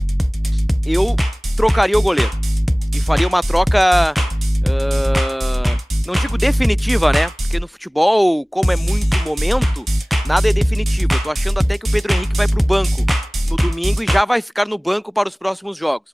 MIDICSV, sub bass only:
0, 0, Header, 1, 2, 480
1, 0, Start_track
1, 0, Tempo, 495868
1, 674, Time_signature, 4, 2, 24, 8
1, 13757, End_track
2, 0, Start_track
2, 0, Title_t, "Sub bass"
2, 0, Program_c, 0, 38
2, 0, Note_on_c, 0, 30, 102
2, 278, Note_off_c, 0, 30, 0
2, 325, Note_on_c, 0, 32, 104
2, 635, Note_off_c, 0, 32, 0
2, 674, Note_on_c, 0, 32, 98
2, 999, Note_off_c, 0, 32, 0
2, 1046, Note_on_c, 0, 32, 89
2, 1130, Note_off_c, 0, 32, 0
2, 1394, Note_on_c, 0, 27, 100
2, 1586, Note_off_c, 0, 27, 0
2, 1634, Note_on_c, 0, 32, 104
2, 1737, Note_off_c, 0, 32, 0
2, 1873, Note_on_c, 0, 32, 105
2, 1977, Note_off_c, 0, 32, 0
2, 2246, Note_on_c, 0, 32, 91
2, 2556, Note_off_c, 0, 32, 0
2, 2594, Note_on_c, 0, 32, 101
2, 2919, Note_off_c, 0, 32, 0
2, 2966, Note_on_c, 0, 32, 84
2, 3050, Note_off_c, 0, 32, 0
2, 3313, Note_on_c, 0, 27, 103
2, 3506, Note_off_c, 0, 27, 0
2, 3553, Note_on_c, 0, 32, 107
2, 3657, Note_off_c, 0, 32, 0
2, 3793, Note_on_c, 0, 32, 103
2, 3897, Note_off_c, 0, 32, 0
2, 4166, Note_on_c, 0, 32, 94
2, 4475, Note_off_c, 0, 32, 0
2, 4514, Note_on_c, 0, 32, 97
2, 4839, Note_off_c, 0, 32, 0
2, 4886, Note_on_c, 0, 32, 88
2, 4970, Note_off_c, 0, 32, 0
2, 5233, Note_on_c, 0, 27, 100
2, 5426, Note_off_c, 0, 27, 0
2, 5474, Note_on_c, 0, 32, 104
2, 5577, Note_off_c, 0, 32, 0
2, 5714, Note_on_c, 0, 32, 104
2, 5817, Note_off_c, 0, 32, 0
2, 6087, Note_on_c, 0, 32, 92
2, 6396, Note_off_c, 0, 32, 0
2, 6434, Note_on_c, 0, 32, 98
2, 6759, Note_off_c, 0, 32, 0
2, 6807, Note_on_c, 0, 32, 88
2, 6890, Note_off_c, 0, 32, 0
2, 7153, Note_on_c, 0, 27, 99
2, 7346, Note_off_c, 0, 27, 0
2, 8354, Note_on_c, 0, 32, 102
2, 8679, Note_off_c, 0, 32, 0
2, 8726, Note_on_c, 0, 32, 92
2, 8810, Note_off_c, 0, 32, 0
2, 9074, Note_on_c, 0, 27, 101
2, 9266, Note_off_c, 0, 27, 0
2, 9314, Note_on_c, 0, 32, 104
2, 9417, Note_off_c, 0, 32, 0
2, 9553, Note_on_c, 0, 32, 104
2, 9656, Note_off_c, 0, 32, 0
2, 9926, Note_on_c, 0, 32, 93
2, 10236, Note_off_c, 0, 32, 0
2, 10274, Note_on_c, 0, 32, 100
2, 10599, Note_off_c, 0, 32, 0
2, 10647, Note_on_c, 0, 32, 87
2, 10730, Note_off_c, 0, 32, 0
2, 10994, Note_on_c, 0, 27, 99
2, 11186, Note_off_c, 0, 27, 0
2, 11234, Note_on_c, 0, 32, 108
2, 11337, Note_off_c, 0, 32, 0
2, 11475, Note_on_c, 0, 32, 111
2, 11578, Note_off_c, 0, 32, 0
2, 11848, Note_on_c, 0, 32, 92
2, 12156, Note_off_c, 0, 32, 0
2, 12194, Note_on_c, 0, 32, 99
2, 12519, Note_off_c, 0, 32, 0
2, 12567, Note_on_c, 0, 32, 89
2, 12650, Note_off_c, 0, 32, 0
2, 12914, Note_on_c, 0, 27, 104
2, 13106, Note_off_c, 0, 27, 0
2, 13154, Note_on_c, 0, 32, 105
2, 13257, Note_off_c, 0, 32, 0
2, 13394, Note_on_c, 0, 32, 106
2, 13497, Note_off_c, 0, 32, 0
2, 13757, End_track
0, 0, End_of_file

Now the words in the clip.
eu trocaria o goleiro. E faria uma troca. Uh, não digo definitiva, né? Porque no futebol, como é muito momento, nada é definitivo. Eu tô achando até que o Pedro Henrique vai pro banco no domingo e já vai ficar no banco para os próximos jogos.